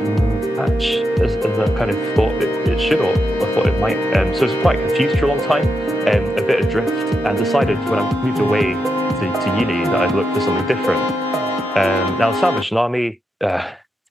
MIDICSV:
0, 0, Header, 1, 5, 480
1, 0, Start_track
1, 0, Key_signature, -3, "minor"
1, 0, Tempo, 495868
1, 1612, Time_signature, 4, 2, 24, 8
1, 12221, End_track
2, 0, Start_track
2, 0, Title_t, "Felt piano"
2, 0, Program_c, 0, 0
2, 0, Control_c, 0, 64, 127
2, 0, Note_on_c, 0, 58, 67
2, 0, Note_on_c, 0, 63, 64
2, 157, Note_off_c, 0, 63, 0
2, 167, Note_off_c, 0, 58, 0
2, 167, Note_on_c, 0, 58, 66
2, 397, Note_off_c, 0, 58, 0
2, 408, Note_on_c, 0, 67, 64
2, 638, Note_off_c, 0, 67, 0
2, 645, Note_on_c, 0, 58, 85
2, 876, Note_off_c, 0, 58, 0
2, 886, Note_on_c, 0, 70, 66
2, 1117, Note_off_c, 0, 70, 0
2, 1128, Note_on_c, 0, 58, 63
2, 1358, Note_off_c, 0, 58, 0
2, 1372, Note_on_c, 0, 72, 70
2, 1600, Note_off_c, 0, 72, 0
2, 1613, Note_on_c, 0, 58, 70
2, 1840, Note_off_c, 0, 58, 0
2, 1854, Note_on_c, 0, 63, 64
2, 2081, Note_off_c, 0, 63, 0
2, 2093, Note_on_c, 0, 58, 71
2, 2320, Note_off_c, 0, 58, 0
2, 2331, Note_on_c, 0, 67, 64
2, 2559, Note_off_c, 0, 67, 0
2, 2574, Note_on_c, 0, 58, 87
2, 2801, Note_off_c, 0, 58, 0
2, 2814, Note_on_c, 0, 70, 68
2, 3041, Note_off_c, 0, 70, 0
2, 3054, Note_on_c, 0, 58, 67
2, 3281, Note_off_c, 0, 58, 0
2, 3293, Note_on_c, 0, 72, 69
2, 3429, Note_off_c, 0, 72, 0
2, 3530, Note_on_c, 0, 58, 73
2, 3759, Note_off_c, 0, 58, 0
2, 3771, Note_on_c, 0, 63, 72
2, 3999, Note_off_c, 0, 63, 0
2, 4011, Note_on_c, 0, 58, 67
2, 4239, Note_off_c, 0, 58, 0
2, 4252, Note_on_c, 0, 67, 70
2, 4480, Note_off_c, 0, 67, 0
2, 4487, Note_on_c, 0, 58, 90
2, 4717, Note_off_c, 0, 58, 0
2, 4730, Note_on_c, 0, 70, 69
2, 4959, Note_off_c, 0, 70, 0
2, 4973, Note_on_c, 0, 58, 66
2, 5200, Note_off_c, 0, 58, 0
2, 5212, Note_on_c, 0, 72, 72
2, 5440, Note_off_c, 0, 72, 0
2, 5450, Note_on_c, 0, 58, 77
2, 5679, Note_off_c, 0, 58, 0
2, 5686, Note_on_c, 0, 63, 72
2, 5917, Note_off_c, 0, 63, 0
2, 5927, Note_on_c, 0, 58, 72
2, 6157, Note_off_c, 0, 58, 0
2, 6168, Note_on_c, 0, 67, 68
2, 6398, Note_off_c, 0, 67, 0
2, 6407, Note_on_c, 0, 58, 90
2, 6637, Note_off_c, 0, 58, 0
2, 6649, Note_on_c, 0, 63, 94
2, 6878, Note_off_c, 0, 63, 0
2, 6889, Note_on_c, 0, 58, 67
2, 7027, Note_off_c, 0, 58, 0
2, 7129, Note_on_c, 0, 58, 96
2, 7358, Note_off_c, 0, 58, 0
2, 7369, Note_on_c, 0, 60, 74
2, 7383, Control_c, 0, 64, 0
2, 7572, Control_c, 0, 64, 127
2, 7598, Note_off_c, 0, 60, 0
2, 7609, Note_on_c, 0, 65, 69
2, 7839, Note_off_c, 0, 65, 0
2, 7849, Note_on_c, 0, 60, 71
2, 8079, Note_off_c, 0, 60, 0
2, 8087, Note_on_c, 0, 68, 71
2, 8317, Note_off_c, 0, 68, 0
2, 8326, Note_on_c, 0, 60, 93
2, 8557, Note_off_c, 0, 60, 0
2, 8566, Note_on_c, 0, 72, 71
2, 8797, Note_off_c, 0, 72, 0
2, 8804, Note_on_c, 0, 60, 67
2, 9036, Note_off_c, 0, 60, 0
2, 9045, Note_on_c, 0, 75, 77
2, 9277, Note_off_c, 0, 75, 0
2, 9285, Note_on_c, 0, 60, 77
2, 9516, Note_off_c, 0, 60, 0
2, 9528, Note_on_c, 0, 65, 75
2, 9758, Note_off_c, 0, 65, 0
2, 9769, Note_on_c, 0, 60, 69
2, 9999, Note_off_c, 0, 60, 0
2, 10012, Note_on_c, 0, 68, 68
2, 10240, Note_off_c, 0, 68, 0
2, 10252, Note_on_c, 0, 60, 103
2, 10480, Note_off_c, 0, 60, 0
2, 10492, Note_on_c, 0, 72, 76
2, 10720, Note_off_c, 0, 72, 0
2, 10733, Note_on_c, 0, 60, 73
2, 10960, Note_off_c, 0, 60, 0
2, 10973, Note_on_c, 0, 75, 79
2, 11109, Note_off_c, 0, 75, 0
2, 11215, Note_on_c, 0, 60, 78
2, 11441, Note_off_c, 0, 60, 0
2, 11454, Note_on_c, 0, 65, 75
2, 11681, Note_off_c, 0, 65, 0
2, 11692, Note_on_c, 0, 60, 78
2, 11920, Note_off_c, 0, 60, 0
2, 11931, Note_on_c, 0, 68, 70
2, 12159, Note_off_c, 0, 68, 0
2, 12171, Note_on_c, 0, 60, 97
2, 12221, Note_off_c, 0, 60, 0
2, 12221, End_track
3, 0, Start_track
3, 0, Title_t, "String quartet"
3, 0, Program_c, 1, 48
3, 0, Note_on_c, 1, 48, 67
3, 0, Note_on_c, 1, 58, 60
3, 0, Note_on_c, 1, 63, 74
3, 7329, Note_off_c, 1, 48, 0
3, 7330, Note_off_c, 1, 58, 0
3, 7330, Note_off_c, 1, 63, 0
3, 7370, Note_on_c, 1, 56, 72
3, 7370, Note_on_c, 1, 65, 82
3, 7371, Note_on_c, 1, 51, 75
3, 12221, Note_off_c, 1, 51, 0
3, 12221, Note_off_c, 1, 56, 0
3, 12221, Note_off_c, 1, 65, 0
3, 12221, End_track
4, 0, Start_track
4, 0, Title_t, "Double bass section"
4, 0, Program_c, 2, 48
4, 0, Note_on_c, 2, 36, 82
4, 7347, Note_off_c, 2, 36, 0
4, 7373, Note_on_c, 2, 36, 84
4, 12221, Note_off_c, 2, 36, 0
4, 12221, End_track
5, 0, Start_track
5, 0, Title_t, "Drums"
5, 49, Note_on_c, 9, 82, 27
5, 146, Note_off_c, 9, 82, 0
5, 169, Note_on_c, 9, 82, 38
5, 170, Note_on_c, 9, 36, 89
5, 266, Note_off_c, 9, 36, 0
5, 266, Note_off_c, 9, 82, 0
5, 288, Note_on_c, 9, 82, 18
5, 385, Note_off_c, 9, 82, 0
5, 409, Note_on_c, 9, 82, 66
5, 506, Note_off_c, 9, 82, 0
5, 530, Note_on_c, 9, 82, 28
5, 627, Note_off_c, 9, 82, 0
5, 650, Note_on_c, 9, 36, 88
5, 650, Note_on_c, 9, 82, 37
5, 747, Note_off_c, 9, 36, 0
5, 747, Note_off_c, 9, 82, 0
5, 771, Note_on_c, 9, 82, 18
5, 868, Note_off_c, 9, 82, 0
5, 892, Note_on_c, 9, 82, 62
5, 989, Note_off_c, 9, 82, 0
5, 1012, Note_on_c, 9, 82, 29
5, 1109, Note_off_c, 9, 82, 0
5, 1131, Note_on_c, 9, 36, 90
5, 1133, Note_on_c, 9, 82, 37
5, 1228, Note_off_c, 9, 36, 0
5, 1230, Note_off_c, 9, 82, 0
5, 1253, Note_on_c, 9, 82, 16
5, 1349, Note_off_c, 9, 82, 0
5, 1371, Note_on_c, 9, 82, 69
5, 1468, Note_off_c, 9, 82, 0
5, 1492, Note_on_c, 9, 82, 28
5, 1589, Note_off_c, 9, 82, 0
5, 1612, Note_on_c, 9, 36, 97
5, 1613, Note_on_c, 9, 82, 37
5, 1709, Note_off_c, 9, 36, 0
5, 1710, Note_off_c, 9, 82, 0
5, 1733, Note_on_c, 9, 82, 18
5, 1830, Note_off_c, 9, 82, 0
5, 1854, Note_on_c, 9, 82, 62
5, 1951, Note_off_c, 9, 82, 0
5, 1975, Note_on_c, 9, 82, 29
5, 2072, Note_off_c, 9, 82, 0
5, 2093, Note_on_c, 9, 36, 94
5, 2096, Note_on_c, 9, 82, 38
5, 2189, Note_off_c, 9, 36, 0
5, 2192, Note_off_c, 9, 82, 0
5, 2215, Note_on_c, 9, 82, 19
5, 2312, Note_off_c, 9, 82, 0
5, 2331, Note_on_c, 9, 82, 66
5, 2428, Note_off_c, 9, 82, 0
5, 2452, Note_on_c, 9, 82, 28
5, 2549, Note_off_c, 9, 82, 0
5, 2572, Note_on_c, 9, 82, 39
5, 2573, Note_on_c, 9, 36, 92
5, 2669, Note_off_c, 9, 82, 0
5, 2670, Note_off_c, 9, 36, 0
5, 2692, Note_on_c, 9, 82, 20
5, 2789, Note_off_c, 9, 82, 0
5, 2814, Note_on_c, 9, 82, 67
5, 2911, Note_off_c, 9, 82, 0
5, 2934, Note_on_c, 9, 82, 31
5, 3031, Note_off_c, 9, 82, 0
5, 3053, Note_on_c, 9, 36, 99
5, 3053, Note_on_c, 9, 82, 38
5, 3150, Note_off_c, 9, 36, 0
5, 3150, Note_off_c, 9, 82, 0
5, 3174, Note_on_c, 9, 82, 18
5, 3271, Note_off_c, 9, 82, 0
5, 3293, Note_on_c, 9, 82, 73
5, 3390, Note_off_c, 9, 82, 0
5, 3414, Note_on_c, 9, 82, 30
5, 3511, Note_off_c, 9, 82, 0
5, 3532, Note_on_c, 9, 82, 37
5, 3534, Note_on_c, 9, 36, 98
5, 3629, Note_off_c, 9, 82, 0
5, 3631, Note_off_c, 9, 36, 0
5, 3652, Note_on_c, 9, 82, 18
5, 3749, Note_off_c, 9, 82, 0
5, 3770, Note_on_c, 9, 82, 65
5, 3866, Note_off_c, 9, 82, 0
5, 3891, Note_on_c, 9, 82, 30
5, 3988, Note_off_c, 9, 82, 0
5, 4011, Note_on_c, 9, 82, 39
5, 4013, Note_on_c, 9, 36, 100
5, 4107, Note_off_c, 9, 82, 0
5, 4110, Note_off_c, 9, 36, 0
5, 4131, Note_on_c, 9, 82, 20
5, 4228, Note_off_c, 9, 82, 0
5, 4249, Note_on_c, 9, 82, 70
5, 4346, Note_off_c, 9, 82, 0
5, 4370, Note_on_c, 9, 82, 29
5, 4467, Note_off_c, 9, 82, 0
5, 4489, Note_on_c, 9, 82, 40
5, 4493, Note_on_c, 9, 36, 102
5, 4586, Note_off_c, 9, 82, 0
5, 4590, Note_off_c, 9, 36, 0
5, 4612, Note_on_c, 9, 82, 21
5, 4709, Note_off_c, 9, 82, 0
5, 4731, Note_on_c, 9, 82, 77
5, 4828, Note_off_c, 9, 82, 0
5, 4853, Note_on_c, 9, 82, 30
5, 4949, Note_off_c, 9, 82, 0
5, 4972, Note_on_c, 9, 36, 99
5, 4973, Note_on_c, 9, 82, 42
5, 5069, Note_off_c, 9, 36, 0
5, 5070, Note_off_c, 9, 82, 0
5, 5093, Note_on_c, 9, 82, 19
5, 5190, Note_off_c, 9, 82, 0
5, 5213, Note_on_c, 9, 82, 69
5, 5310, Note_off_c, 9, 82, 0
5, 5332, Note_on_c, 9, 82, 29
5, 5429, Note_off_c, 9, 82, 0
5, 5452, Note_on_c, 9, 36, 97
5, 5455, Note_on_c, 9, 82, 40
5, 5548, Note_off_c, 9, 36, 0
5, 5551, Note_off_c, 9, 82, 0
5, 5575, Note_on_c, 9, 82, 17
5, 5672, Note_off_c, 9, 82, 0
5, 5696, Note_on_c, 9, 82, 67
5, 5793, Note_off_c, 9, 82, 0
5, 5814, Note_on_c, 9, 82, 29
5, 5911, Note_off_c, 9, 82, 0
5, 5932, Note_on_c, 9, 36, 105
5, 5933, Note_on_c, 9, 82, 42
5, 6029, Note_off_c, 9, 36, 0
5, 6029, Note_off_c, 9, 82, 0
5, 6054, Note_on_c, 9, 82, 21
5, 6151, Note_off_c, 9, 82, 0
5, 6173, Note_on_c, 9, 82, 69
5, 6270, Note_off_c, 9, 82, 0
5, 6294, Note_on_c, 9, 82, 30
5, 6390, Note_off_c, 9, 82, 0
5, 6413, Note_on_c, 9, 36, 100
5, 6413, Note_on_c, 9, 82, 39
5, 6509, Note_off_c, 9, 36, 0
5, 6510, Note_off_c, 9, 82, 0
5, 6535, Note_on_c, 9, 82, 20
5, 6632, Note_off_c, 9, 82, 0
5, 6654, Note_on_c, 9, 82, 69
5, 6751, Note_off_c, 9, 82, 0
5, 6777, Note_on_c, 9, 82, 31
5, 6874, Note_off_c, 9, 82, 0
5, 6893, Note_on_c, 9, 36, 98
5, 6896, Note_on_c, 9, 82, 41
5, 6990, Note_off_c, 9, 36, 0
5, 6993, Note_off_c, 9, 82, 0
5, 7017, Note_on_c, 9, 82, 19
5, 7114, Note_off_c, 9, 82, 0
5, 7136, Note_on_c, 9, 82, 73
5, 7233, Note_off_c, 9, 82, 0
5, 7256, Note_on_c, 9, 82, 27
5, 7353, Note_off_c, 9, 82, 0
5, 7372, Note_on_c, 9, 36, 99
5, 7376, Note_on_c, 9, 45, 58
5, 7376, Note_on_c, 9, 82, 39
5, 7469, Note_off_c, 9, 36, 0
5, 7473, Note_off_c, 9, 45, 0
5, 7473, Note_off_c, 9, 82, 0
5, 7497, Note_on_c, 9, 82, 19
5, 7594, Note_off_c, 9, 82, 0
5, 7614, Note_on_c, 9, 82, 66
5, 7711, Note_off_c, 9, 82, 0
5, 7737, Note_on_c, 9, 82, 28
5, 7834, Note_off_c, 9, 82, 0
5, 7851, Note_on_c, 9, 36, 100
5, 7853, Note_on_c, 9, 82, 37
5, 7948, Note_off_c, 9, 36, 0
5, 7950, Note_off_c, 9, 82, 0
5, 7971, Note_on_c, 9, 82, 20
5, 8068, Note_off_c, 9, 82, 0
5, 8089, Note_on_c, 9, 45, 57
5, 8089, Note_on_c, 9, 82, 68
5, 8186, Note_off_c, 9, 45, 0
5, 8186, Note_off_c, 9, 82, 0
5, 8210, Note_on_c, 9, 82, 31
5, 8307, Note_off_c, 9, 82, 0
5, 8331, Note_on_c, 9, 36, 98
5, 8332, Note_on_c, 9, 82, 41
5, 8428, Note_off_c, 9, 36, 0
5, 8429, Note_off_c, 9, 82, 0
5, 8450, Note_on_c, 9, 82, 19
5, 8547, Note_off_c, 9, 82, 0
5, 8570, Note_on_c, 9, 82, 74
5, 8667, Note_off_c, 9, 82, 0
5, 8692, Note_on_c, 9, 82, 33
5, 8789, Note_off_c, 9, 82, 0
5, 8811, Note_on_c, 9, 36, 92
5, 8811, Note_on_c, 9, 45, 57
5, 8811, Note_on_c, 9, 82, 41
5, 8908, Note_off_c, 9, 36, 0
5, 8908, Note_off_c, 9, 45, 0
5, 8908, Note_off_c, 9, 82, 0
5, 8931, Note_on_c, 9, 82, 19
5, 9028, Note_off_c, 9, 82, 0
5, 9049, Note_on_c, 9, 82, 73
5, 9145, Note_off_c, 9, 82, 0
5, 9170, Note_on_c, 9, 82, 28
5, 9267, Note_off_c, 9, 82, 0
5, 9291, Note_on_c, 9, 36, 97
5, 9291, Note_on_c, 9, 82, 38
5, 9387, Note_off_c, 9, 82, 0
5, 9388, Note_off_c, 9, 36, 0
5, 9411, Note_on_c, 9, 82, 17
5, 9507, Note_off_c, 9, 82, 0
5, 9532, Note_on_c, 9, 45, 56
5, 9532, Note_on_c, 9, 82, 67
5, 9629, Note_off_c, 9, 45, 0
5, 9629, Note_off_c, 9, 82, 0
5, 9651, Note_on_c, 9, 82, 27
5, 9748, Note_off_c, 9, 82, 0
5, 9770, Note_on_c, 9, 82, 40
5, 9772, Note_on_c, 9, 36, 103
5, 9867, Note_off_c, 9, 82, 0
5, 9869, Note_off_c, 9, 36, 0
5, 9892, Note_on_c, 9, 82, 19
5, 9989, Note_off_c, 9, 82, 0
5, 10012, Note_on_c, 9, 82, 69
5, 10109, Note_off_c, 9, 82, 0
5, 10132, Note_on_c, 9, 82, 27
5, 10229, Note_off_c, 9, 82, 0
5, 10252, Note_on_c, 9, 36, 98
5, 10253, Note_on_c, 9, 45, 59
5, 10253, Note_on_c, 9, 82, 38
5, 10349, Note_off_c, 9, 36, 0
5, 10350, Note_off_c, 9, 45, 0
5, 10350, Note_off_c, 9, 82, 0
5, 10374, Note_on_c, 9, 82, 20
5, 10471, Note_off_c, 9, 82, 0
5, 10490, Note_on_c, 9, 82, 72
5, 10587, Note_off_c, 9, 82, 0
5, 10612, Note_on_c, 9, 82, 28
5, 10708, Note_off_c, 9, 82, 0
5, 10733, Note_on_c, 9, 36, 96
5, 10733, Note_on_c, 9, 82, 38
5, 10830, Note_off_c, 9, 36, 0
5, 10830, Note_off_c, 9, 82, 0
5, 10851, Note_on_c, 9, 82, 18
5, 10948, Note_off_c, 9, 82, 0
5, 10974, Note_on_c, 9, 45, 61
5, 10974, Note_on_c, 9, 82, 72
5, 11071, Note_off_c, 9, 45, 0
5, 11071, Note_off_c, 9, 82, 0
5, 11094, Note_on_c, 9, 82, 27
5, 11191, Note_off_c, 9, 82, 0
5, 11213, Note_on_c, 9, 36, 92
5, 11215, Note_on_c, 9, 82, 37
5, 11310, Note_off_c, 9, 36, 0
5, 11311, Note_off_c, 9, 82, 0
5, 11334, Note_on_c, 9, 82, 17
5, 11431, Note_off_c, 9, 82, 0
5, 11454, Note_on_c, 9, 82, 69
5, 11551, Note_off_c, 9, 82, 0
5, 11573, Note_on_c, 9, 82, 28
5, 11669, Note_off_c, 9, 82, 0
5, 11693, Note_on_c, 9, 36, 104
5, 11693, Note_on_c, 9, 45, 67
5, 11693, Note_on_c, 9, 82, 39
5, 11790, Note_off_c, 9, 36, 0
5, 11790, Note_off_c, 9, 45, 0
5, 11790, Note_off_c, 9, 82, 0
5, 11812, Note_on_c, 9, 82, 19
5, 11909, Note_off_c, 9, 82, 0
5, 11932, Note_on_c, 9, 82, 66
5, 12028, Note_off_c, 9, 82, 0
5, 12051, Note_on_c, 9, 82, 29
5, 12148, Note_off_c, 9, 82, 0
5, 12172, Note_on_c, 9, 82, 37
5, 12173, Note_on_c, 9, 36, 99
5, 12221, Note_off_c, 9, 36, 0
5, 12221, Note_off_c, 9, 82, 0
5, 12221, End_track
0, 0, End_of_file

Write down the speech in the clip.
match as, as I kind of thought it, it should or, or thought it might. Um, so I was quite confused for a long time, um, a bit adrift, and decided when I moved away to, to uni that I'd look for something different. Um, now, the Salvation Army, uh,